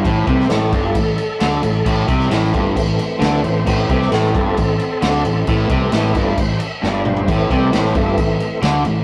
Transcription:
<<
  \new Staff \with { instrumentName = "Tonewheel organ" } { \time 4/4 \key a \minor \tempo 4 = 133 c''4 a'8 a'2~ a'8~ | a'8 r2 r8 d''8 c''8~ | c''4 a'8 <c' a'>2~ <c' a'>8~ | <c' a'>8 r8 e''8 d''8 c''8 <dis'' e''>8 d''8 c''8 |
e''8 d''8 c''8 e''2 r8 | }
  \new Staff \with { instrumentName = "Tonewheel organ" } { \time 4/4 \key a \minor r8 <e a c'>8 r2. | r4. <e a c'>2~ <e a c'>8 | <e a c'>4. r2 r8 | <e a c'>4. <e a c'>8 r2 |
<e a c'>2~ <e a c'>8 <e a c'>8 r4 | }
  \new Staff \with { instrumentName = "Overdriven electric guitar" } { \clef bass \time 4/4 \key a \minor a,8 c8 a,8 g,8 a,8 r8 d8 a,8 | a,8 c8 a,8 g,8 a,8 r8 d8 a,8 | a,8 c8 a,8 g,8 a,8 r8 d8 a,8 | a,8 c8 a,8 g,8 a,8 r8 g,4 |
a,8 c8 a,8 g,8 a,8 r8 d8 a,8 | }
  \new Staff \with { instrumentName = "Fingered electric bass" } { \clef bass \time 4/4 \key a \minor a,,8 c,8 a,,8 g,,8 a,,8 r8 d,8 a,,8 | a,,8 c,8 a,,8 g,,8 a,,8 r8 d,8 a,,8 | a,,8 c,8 a,,8 g,,8 a,,8 r8 d,8 a,,8 | a,,8 c,8 a,,8 g,,8 a,,8 r8 g,,4 |
a,,8 c,8 a,,8 g,,8 a,,8 r8 d,8 a,,8 | }
  \new DrumStaff \with { instrumentName = "Drums" } \drummode { \time 4/4 <cymc bd>8 <cymc bd>16 sn16 <cymc sn>8 <cymc bd>8 <cymc bd>8 cymc8 <cymc sn>8 cymc8 | <cymc bd>8 <cymc bd>16 sn16 <cymc sn>16 sn16 <cymc bd>8 <cymc bd>8 cymc8 <cymc sn>8 cymc8 | <cymc bd>8 <cymc bd>16 sn16 <cymc sn>16 sn16 <cymc bd>8 <cymc bd>8 cymc8 <cymc sn>8 cymc8 | <cymc bd>8 <cymc bd>8 <cymc sn>16 sn16 <cymc bd>8 <cymc bd>8 cymc8 sn8 toml16 tomfh16 |
<cymc bd>8 <cymc bd>8 <cymc sn>16 sn16 <cymc bd>8 <cymc bd>8 cymc8 <cymc sn>8 cymc8 | }
>>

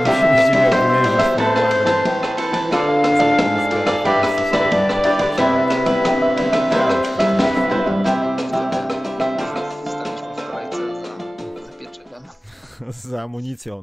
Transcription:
<<
  \new Staff \with { instrumentName = "Cavaquinho" } { \time 4/4 \key c \major \tempo 4 = 90 <d' g' c'' e''>16 <g' c'' e''>16 r16 <g' c'' e''>8 <g' c'' e''>16 <d' g' c'' e''>16 <g' c'' e''>16 <a' b' c'' a''>16 <b' c'' a''>16 r16 <c'' a''>8 <b' c'' a''>16 <a' b' c'' a''>16 <b' c'' a''>16 | <d' a' d'' f''>16 <a' d'' f''>16 r16 <a' d'' f''>8 <a' d'' f''>16 <d' a' d'' f''>16 <a' d'' f''>16 <e' g' b' d''>16 <g' b' d''>16 r16 <g' b' d''>8 <g' b' d''>16 <e' g' b' d''>16 <g' b' d''>16 | <e' b' c'' e''>16 <b' c'' e''>16 r16 <b' e''>8 <b' c'' e''>16 <e' b' c'' e''>16 <b' c'' e''>16 <e' b' c'' e''>16 <b' c'' e''>16 r16 <b' c'' e''>8 <b' c'' e''>16 <e' b' c'' e''>16 <b' c'' e''>16 | <e' g' c'' e''>16 <g' c'' e''>16 r16 <g' c'' e''>8 <g' c'' e''>16 <e' g' c'' e''>16 <g' c'' e''>16 <d' a' c'' f''>16 <a' c'' f''>16 r16 <a' c'' f''>8 <a' c'' f''>16 <d' a' c'' f''>16 <a' c'' f''>16 |
<d' a' d'' f''>16 <a' d'' f''>16 r16 <a' d'' f''>8 <a' d'' f''>16 <d' a' d'' f''>16 <a' d'' f''>16 <e' gis' b' e''>16 <gis' b' e''>16 r16 <gis' b' e''>8 <gis' b' e''>16 <e' gis' b' e''>16 <gis' b' e''>16 | }
  \new Staff \with { instrumentName = "Flute" } { \time 4/4 \key c \major e''4 c''4 c''4. r8 | f''2 e''4 d''4 | b'2 c''8 r8 b'4 | r1 |
r1 | }
  \new Staff \with { instrumentName = "Nylon-string guitar" } { \time 4/4 \key c \major << { <g d' e'>8 r16 <g d' e'>8. <g d' e'>8 <c' e'>8. <c' e'>8. <c' e' b'>8 | <d' f' a'>8. <d' f' a'>8. <d' f' a'>8 <d' e' b'>8. <d' e' b'>8. <d' e' b'>8 | <g b e'>8. <g b e'>8. <g b e'>16 r16 <g e'>8 r16 <g e'>8. <g b e'>16 r16 | <g c' e'>8 r16 <g c' e'>8. <g c' e'>8 <c' f' a'>16 <c' f' a'>8. <c' f' a'>8. <c' d' a'>16~ |
<c' d' a'>8. r16 <c' d' a'>8 <c' d' a'>8 <b e' gis'>16 <b e' gis'>4 <b e' gis'>8 <b e' gis'>16 | } \\ { c4 g4 a4 e4 | d4 r4 g4 d4 | c4 g,4 c4 g,4 | c4 g,4 d4 a,4 |
f4 c4 e4 b,4 | } >> }
  \new Staff \with { instrumentName = "Nylon-string guitar" } { \clef bass \time 4/4 \key c \major c4 b,4 a,8. e16 a,8 r16 e16 | d4 aes,4 g,8. d16 g,8 r16 d16 | c4 c4 c'8. g16 c8 r16 g16 | c8. c16 c8. c16 d8. d16 d8. c16 |
f8. f16 f8. f16 e8. e16 e8. e16 | }
  \new DrumStaff \with { instrumentName = "Drums" } \drummode { \time 4/4 <bd cymr ss>8 <cymr ss>16 <bd cymr>16 <bd cymr ss>8 cymr16 <bd cymr ss>16 <bd cymr>16 ss16 cymr16 <bd cymr ss>16 <bd cymr>16 ss16 cymr16 <bd cymr>16 | <bd cymr ss>8 <cymr ss>16 <bd cymr>16 <bd cymr ss>8 cymr16 <bd cymr ss>16 <bd cymr>16 ss16 cymr16 <bd cymr ss>16 <bd cymr>16 ss16 cymr16 <bd cymr>16 | <bd cymr ss>8 <cymr ss>16 <bd cymr>16 <bd cymr ss>8 cymr16 <bd cymr ss>16 <bd cymr>16 ss16 cymr16 <bd cymr ss>16 <bd sn>16 tommh16 toml16 tomfh16 | <hh bd ss>8 <hh ss>16 <hh bd>16 <hh bd>16 <hh ss>16 hh16 <bd ss>16 <hh bd>16 ss16 hh16 <hh bd>16 <hh bd ss>8 <hh ss>16 bd16 |
<hh bd ss>8 <hh ss>16 <hh bd>16 <hh bd>16 ss16 hh16 <bd ss>16 <bd sn>16 sn8 sn16 <bd sn>8 sn16 sn16 | }
>>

